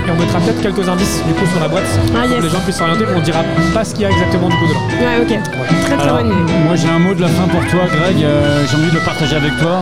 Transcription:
Already playing: upright bass E1, steel-string acoustic guitar E2
0.04 clean electric guitar D5
0.19 upright bass G#1, steel-string acoustic guitar D3 G#3 B3 E4, clean electric guitar B4
0.44 upright bass G#1, steel-string acoustic guitar B3 E4
0.59 upright bass B1, steel-string acoustic guitar B2
0.83 clean electric guitar D5
0.98 upright bass D2, steel-string acoustic guitar D3 G#3 B3 E4
1.22 steel-string acoustic guitar B3 E4
1.37 upright bass E1, steel-string acoustic guitar E2, clean electric guitar B4
1.61 clean electric guitar D5
1.76 upright bass G#1, steel-string acoustic guitar D3 G#3 B3 E4, clean electric guitar E5
2.00 steel-string acoustic guitar B3 E4
2.16 upright bass B1, steel-string acoustic guitar F#2, clean electric guitar E5
2.55 upright bass D2, steel-string acoustic guitar G#2, clean electric guitar G5
2.79 clean electric guitar E5
2.94 upright bass A1, steel-string acoustic guitar A2
3.17 clean electric guitar G5
3.32 upright bass C#2, steel-string acoustic guitar E3 G3 C#4 E4
3.57 upright bass C#2, steel-string acoustic guitar C#4 E4, clean electric guitar E5
3.72 steel-string acoustic guitar E2, upright bass E2
4.10 upright bass G2, steel-string acoustic guitar E3 G3 C#4 E4, clean electric guitar B5
4.36 steel-string acoustic guitar C#4 E4
4.50 upright bass A1, steel-string acoustic guitar A2, clean electric guitar B5
4.74 clean electric guitar A#5
4.89 upright bass C#2, steel-string acoustic guitar E3 G3 C#4 E4, clean electric guitar A5
5.14 upright bass C#2, steel-string acoustic guitar C#4 E4, clean electric guitar G5
5.29 steel-string acoustic guitar E2, upright bass E2, clean electric guitar A5
5.53 clean electric guitar G5
5.69 upright bass G2, steel-string acoustic guitar E3 G3 C#4 E4, clean electric guitar E5
5.92 clean electric guitar B4
6.06 upright bass A1, steel-string acoustic guitar A2, clean electric guitar E5
6.31 clean electric guitar B4
6.46 upright bass C#2, steel-string acoustic guitar E3 G3 C#4 E4, clean electric guitar A4
6.70 upright bass C#2, steel-string acoustic guitar C#4 E4, clean electric guitar G4
6.85 steel-string acoustic guitar E2, upright bass E2, clean electric guitar E4
7.26 upright bass D2, steel-string acoustic guitar E3 G3 C#4 E4
7.49 steel-string acoustic guitar C#4 E4, clean electric guitar C#5 A5
7.64 upright bass E1, steel-string acoustic guitar E2, clean electric guitar G#5 B5
7.89 clean electric guitar E5
8.05 upright bass G#1, steel-string acoustic guitar D3 G#3 B3 E4
8.29 upright bass G#1, steel-string acoustic guitar B3 E4
8.44 upright bass B1, steel-string acoustic guitar G#2, clean electric guitar F#5
8.56 clean electric guitar E5
8.70 clean electric guitar F#5
8.83 upright bass A#1, steel-string acoustic guitar A2, clean electric guitar F#5
8.95 clean electric guitar E5
9.09 clean electric guitar F#5
9.22 upright bass B1, steel-string acoustic guitar B2, clean electric guitar F#5
9.36 clean electric guitar F#5
9.48 clean electric guitar F#5
9.61 clean electric guitar F#5

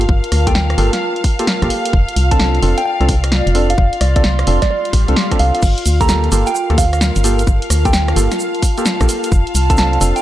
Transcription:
Already playing: ambient pad F4 A#4 A5, violin section F5
0.01 closed hi-hat
0.09 fm bass G1, kick
0.24 closed hi-hat
0.32 fm bass D2, cross-stick, open hi-hat
0.47 synth stab A#3 F4 G4 A4, synth bell G5, kick, closed hi-hat
0.55 synth bell G5, snare
0.70 cross-stick, closed hi-hat
0.78 fm bass G1, synth stab A#3 F4 G4 A4, open hi-hat
0.93 snare, closed hi-hat
1.16 closed hi-hat
1.24 kick, open hi-hat
1.39 synth stab A#3 F4 G4 A4, closed hi-hat
1.47 snare
1.62 fm bass A#1, synth stab A#3 F4 G4 A4, kick, cross-stick, closed hi-hat
1.70 open hi-hat
1.85 closed hi-hat
1.93 fm bass F1, ambient pad F4, kick
2.09 closed hi-hat
2.16 fm bass C2, open hi-hat
2.26 ambient pad D5
2.31 synth stab C4 D4 F4 A4, synth bell A5, kick, closed hi-hat
2.39 synth bell A5, snare
2.55 closed hi-hat
2.62 fm bass F1, synth stab C4 D4 F4 A4, open hi-hat
2.78 synth bell G5, closed hi-hat
2.85 synth bell G5
3.00 fm bass C2, synth stab C4 D4 F4 A4, cross-stick, closed hi-hat
3.09 kick, open hi-hat
3.24 cross-stick, closed hi-hat
3.32 snare
3.47 fm bass F1, closed hi-hat
3.55 synth stab C4 D4 F4 A4, ambient pad C6, open hi-hat
3.70 synth bell F5, closed hi-hat
3.78 fm bass F1, synth bell F5, kick
3.93 closed hi-hat
4.01 fm bass C2, synth bell D5, cross-stick, open hi-hat
4.16 synth stab C4 D4 F4 A4, synth bell D5, kick, closed hi-hat
4.24 snare
4.39 cross-stick, closed hi-hat
4.47 fm bass F1, synth stab C4 D4 F4 A4, open hi-hat
4.62 synth bell D5, kick, snare, closed hi-hat
4.70 synth bell D5, swell
4.85 closed hi-hat
4.93 fm bass A1, kick, open hi-hat
5.08 fm bass C2, synth stab C4 D4 F4 A4, closed hi-hat
5.16 snare
5.31 synth stab C4 D4 F4 A4, kick, cross-stick, closed hi-hat
5.39 fm bass C2, synth bell F5, open hi-hat
5.54 synth bell F5, closed hi-hat
5.62 fm bass G1, violin section F5, kick, crash, shaker
5.78 closed hi-hat
5.86 fm bass D2, open hi-hat, shaker
6.01 synth stab A#3 F4 G4 A4, synth bell A#5, kick, closed hi-hat, shaker
6.09 synth bell A#5, snare, shaker
6.24 ambient pad A#4, closed hi-hat
6.32 fm bass G1, synth stab A#3 F4 G4 A4, open hi-hat, shaker
6.47 synth bell G5, closed hi-hat, shaker
6.55 synth bell G5, shaker
6.70 fm bass D2, synth stab A#3 F4 G4 A4, cross-stick, closed hi-hat
6.78 synth bell F5, kick, open hi-hat, shaker
6.89 ambient pad A5
6.93 synth bell F5, cross-stick, closed hi-hat, shaker
7.01 snare, shaker
7.16 fm bass G1, closed hi-hat, shaker
7.24 synth stab A#3 F4 G4 A4, open hi-hat, shaker
7.39 closed hi-hat, shaker
7.47 fm bass G1, kick, shaker
7.62 closed hi-hat
7.70 fm bass D2, cross-stick, open hi-hat, shaker
7.85 synth stab A#3 F4 G4 A4, synth bell G5, kick, closed hi-hat, shaker
7.93 synth bell G5, snare, shaker
8.08 cross-stick, closed hi-hat
8.16 fm bass G1, synth stab A#3 F4 G4 A4, open hi-hat, shaker
8.31 snare, closed hi-hat, shaker
8.39 shaker
8.55 closed hi-hat
8.63 kick, open hi-hat, shaker
8.78 synth stab A#3 F4 G4 A4, closed hi-hat, shaker
8.86 snare, shaker
9.01 fm bass A#1, synth stab A#3 F4 G4 A4, kick, cross-stick, closed hi-hat, shaker
9.09 open hi-hat, shaker
9.23 closed hi-hat, shaker
9.32 fm bass F1, kick, shaker
9.47 closed hi-hat
9.55 fm bass C2, open hi-hat, shaker
9.60 ambient pad D5
9.70 synth stab C4 D4 F4 A4, synth bell A5, kick, closed hi-hat, shaker
9.77 synth bell A5, snare, shaker
9.93 closed hi-hat
10.01 fm bass F1, synth stab C4 D4 F4 A4, open hi-hat, shaker
10.16 synth bell G5, closed hi-hat, shaker

